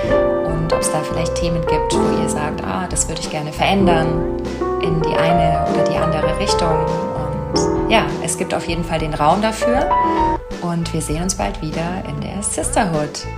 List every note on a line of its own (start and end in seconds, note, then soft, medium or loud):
0.00 1.92 A#2 soft
0.00 1.67 A#4 medium
0.00 0.72 C5 medium
0.00 0.10 D5 medium
0.06 1.91 F3 soft
0.06 1.94 C4 soft
0.10 1.96 D4 soft
0.10 1.94 G4 medium
0.10 0.65 D5 medium
0.72 1.59 C5 medium
1.67 1.97 A#4 medium
1.92 3.82 F2 soft
1.92 3.81 F3 soft
1.92 3.83 A3 soft
1.92 3.83 D#4 soft
1.96 3.84 G4 medium
1.96 3.49 A4 medium
3.79 7.52 A#2 medium
3.79 7.54 F3 soft
3.85 7.55 C4 medium
3.85 5.68 D4 soft
3.90 4.82 G4 medium
4.61 4.76 F#4 medium
4.84 5.00 G4 medium
5.01 5.09 A#4 medium
5.16 5.41 D5 medium
5.29 5.49 F5 medium
5.55 5.69 D#5 medium
5.68 7.54 G3 soft
5.68 7.53 D4 soft
5.68 7.55 F4 soft
5.68 6.69 A#4 soft
5.78 6.03 D5 medium
6.01 6.30 D#5 medium
6.23 6.42 C5 medium
6.48 6.62 A4 medium
6.71 7.04 A#4 medium
7.54 10.36 E2 medium
7.54 10.36 E3 soft
7.54 9.99 F#3 medium
7.54 10.36 D4 medium
7.54 10.02 G#4 medium
9.62 9.71 D5 medium
9.78 10.03 F#5 medium
9.91 10.11 B5 medium
10.00 10.36 F#3 soft
10.00 10.36 G#3 soft
10.00 10.36 E4 soft
10.00 10.36 G#4 soft
10.17 10.32 A#5 medium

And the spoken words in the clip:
und ob es da vielleicht Themen gibt, wo ihr sagt, ah, das würde ich gerne verändern in die eine oder die andere Richtung. Und ja, es gibt auf jeden Fall den Raum dafür. Und wir sehen uns bald wieder in der Sisterhood.